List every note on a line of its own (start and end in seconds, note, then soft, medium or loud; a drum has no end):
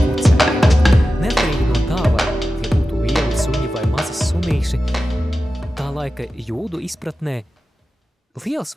0.00 0.93 B3 medium
0.00 0.89 D4 medium
0.00 0.88 G4 medium
0.00 0.88 C5 medium
0.00 0.93 B5 medium
0.18 closed hi-hat soft
0.25 kick loud
0.25 cabasa medium
0.40 clap loud
0.40 closed hi-hat medium
0.40 low woodblock medium
0.48 cross-stick medium
0.63 kick loud
0.63 cross-stick medium
0.63 closed hi-hat soft
0.63 low woodblock medium
0.70 0.84 D2 medium
0.70 cabasa medium
0.85 0.92 C2 loud
0.85 cross-stick medium
0.85 closed hi-hat medium
0.92 1.59 E1 loud
0.92 8.10 A3 medium
0.92 4.47 E4 medium
0.92 4.47 G4 medium
0.92 8.10 A4 medium
0.92 4.47 D5 medium
0.92 kick loud
1.30 closed hi-hat medium
1.38 clap loud
1.52 closed hi-hat soft
1.59 1.83 A1 medium
1.75 closed hi-hat medium
1.82 2.93 E1 medium
1.97 closed hi-hat soft
2.04 kick loud
2.04 low woodblock medium
2.19 clap loud
2.19 closed hi-hat medium
2.27 low woodblock medium
2.42 closed hi-hat soft
2.64 closed hi-hat medium
2.72 kick loud
2.94 3.38 A1 medium
3.09 closed hi-hat medium
3.16 clap loud
3.31 closed hi-hat soft
3.38 3.60 A1 medium
3.38 low woodblock medium
3.54 closed hi-hat medium
3.54 low woodblock soft
3.76 closed hi-hat soft
3.83 kick loud
3.98 clap loud
3.98 closed hi-hat medium
3.98 low woodblock medium
4.21 kick loud
4.21 closed hi-hat soft
4.21 low woodblock medium
4.28 4.42 E2 medium
4.42 4.50 D1 loud
4.42 closed hi-hat medium
4.50 5.17 B1 loud
4.50 8.05 B3 medium
4.50 8.05 A4 medium
4.50 8.05 C5 medium
4.50 8.05 D#5 medium
4.50 kick loud
4.88 closed hi-hat medium
4.95 clap loud
5.10 closed hi-hat soft
5.18 5.42 D#2 medium
5.33 closed hi-hat medium
5.40 6.51 B1 medium
5.55 closed hi-hat soft
5.62 kick loud
5.62 low woodblock medium
5.78 clap loud
5.78 closed hi-hat medium
5.85 low woodblock soft
6.00 closed hi-hat soft
6.22 closed hi-hat medium
6.30 kick loud
6.52 6.96 D#2 medium
6.67 closed hi-hat medium
6.75 clap loud
6.90 closed hi-hat soft
6.97 7.18 D#2 medium
6.97 low woodblock soft
7.12 closed hi-hat medium
7.12 low woodblock soft
7.35 closed hi-hat soft
7.42 kick loud
7.57 clap loud
7.57 closed hi-hat soft
7.57 low woodblock medium
7.79 kick medium
7.79 closed hi-hat soft
7.79 low woodblock medium
7.86 8.00 F#1 medium
8.01 8.08 A1 medium
8.01 closed hi-hat soft